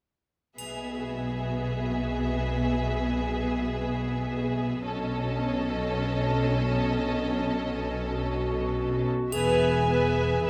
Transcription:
0.58 4.81 B1 soft
0.58 4.81 B2 soft
0.58 4.81 B3 soft
0.58 4.81 G#4 soft
0.58 4.81 E5 soft
0.58 triangle soft
4.84 9.07 B1 soft
4.84 9.07 B2 soft
4.84 9.07 C#4 soft
4.84 9.07 A4 soft
4.84 9.07 D#5 soft
8.10 9.34 F#4 medium
9.32 10.32 E1 soft
9.32 10.32 E2 soft
9.32 9.88 B3 soft
9.32 10.50 G#4 soft
9.32 9.89 B4 soft
9.32 9.89 E5 soft
9.32 10.41 G#5 soft
9.32 triangle soft
9.89 10.43 B3 soft
9.89 10.43 B4 soft
9.89 10.44 E5 soft
10.44 10.50 E1 soft
10.44 10.50 E2 soft
10.44 10.50 B3 soft
10.44 10.50 B4 soft
10.44 10.50 E5 soft

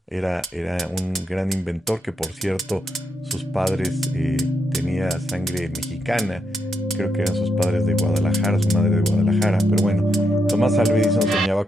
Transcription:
0.44 6.14 C4 medium
0.44 6.14 D#4 medium
0.44 6.14 D5 medium
0.44 closed hi-hat medium
0.79 closed hi-hat medium
0.97 closed hi-hat soft
1.15 closed hi-hat medium
1.52 closed hi-hat medium
1.87 closed hi-hat medium
2.23 closed hi-hat medium
2.41 closed hi-hat soft
2.59 closed hi-hat medium
2.69 closed hi-hat soft
2.87 closed hi-hat soft
2.95 closed hi-hat medium
3.31 closed hi-hat medium
3.67 closed hi-hat medium
3.85 closed hi-hat soft
4.03 closed hi-hat medium
4.39 closed hi-hat medium
4.75 closed hi-hat medium
5.11 closed hi-hat medium
5.29 closed hi-hat soft
5.47 closed hi-hat medium
5.57 closed hi-hat soft
5.75 closed hi-hat soft
5.83 closed hi-hat medium
6.18 11.46 G#3 medium
6.18 11.46 F4 medium
6.18 9.03 C5 medium
6.18 closed hi-hat medium
6.55 closed hi-hat medium
6.73 closed hi-hat soft
6.91 closed hi-hat medium
7.27 closed hi-hat medium
7.62 closed hi-hat medium
7.98 closed hi-hat medium
8.16 closed hi-hat soft
8.34 closed hi-hat medium
8.44 closed hi-hat soft
8.62 closed hi-hat soft
8.70 closed hi-hat medium
9.05 11.46 D5 loud
9.05 closed hi-hat medium
9.42 closed hi-hat medium
9.60 closed hi-hat soft
9.78 closed hi-hat medium
10.14 closed hi-hat medium
10.49 closed hi-hat medium
10.85 closed hi-hat medium
11.03 closed hi-hat soft
11.21 closed hi-hat medium
11.21 reverse cymbal medium
11.32 closed hi-hat soft

